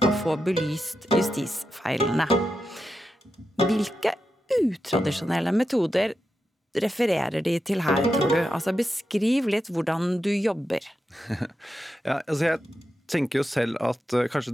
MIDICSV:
0, 0, Header, 1, 2, 480
1, 0, Start_track
1, 0, Key_signature, 6, "major"
1, 0, Tempo, 1100917
1, 484, Tempo, 1192843
1, 964, Time_signature, 4, 2, 24, 8
1, 964, Tempo, 1312910
1, 1924, Tempo, 1415094
1, 2404, Tempo, 1496259
1, 4324, Tempo, 1456311
1, 5032, End_track
2, 0, Start_track
2, 0, Title_t, "Harpsichord"
2, 0, Program_c, 0, 6
2, 9, Note_on_c, 0, 47, 59
2, 9, Note_on_c, 0, 56, 41
2, 14, Note_on_c, 0, 75, 64
2, 210, Note_off_c, 0, 75, 0
2, 248, Note_on_c, 0, 71, 63
2, 391, Note_off_c, 0, 47, 0
2, 452, Note_off_c, 0, 71, 0
2, 469, Note_off_c, 0, 56, 0
2, 485, Note_on_c, 0, 56, 39
2, 487, Note_on_c, 0, 49, 47
2, 490, Note_on_c, 0, 70, 68
2, 842, Note_off_c, 0, 70, 0
2, 844, Note_on_c, 0, 68, 63
2, 870, Note_off_c, 0, 49, 0
2, 948, Note_off_c, 0, 56, 0
2, 964, Note_off_c, 0, 68, 0
2, 964, Note_on_c, 0, 54, 45
2, 964, Note_on_c, 0, 58, 35
2, 969, Note_on_c, 0, 68, 70
2, 1294, Note_off_c, 0, 54, 0
2, 1341, Note_off_c, 0, 58, 0
2, 1437, Note_off_c, 0, 68, 0
2, 1437, Note_on_c, 0, 49, 43
2, 1442, Note_on_c, 0, 66, 50
2, 1778, Note_off_c, 0, 49, 0
2, 1925, Note_on_c, 0, 42, 42
2, 2260, Note_off_c, 0, 42, 0
2, 2649, Note_off_c, 0, 66, 0
2, 2898, Note_on_c, 0, 42, 52
2, 2925, Note_on_c, 0, 49, 41
2, 2950, Note_on_c, 0, 58, 42
2, 2978, Note_on_c, 0, 61, 43
2, 3004, Note_on_c, 0, 66, 40
2, 3031, Note_on_c, 0, 70, 46
2, 4345, Note_off_c, 0, 42, 0
2, 4373, Note_off_c, 0, 49, 0
2, 4398, Note_off_c, 0, 58, 0
2, 4427, Note_off_c, 0, 61, 0
2, 4453, Note_off_c, 0, 66, 0
2, 4482, Note_off_c, 0, 70, 0
2, 5032, End_track
0, 0, End_of_file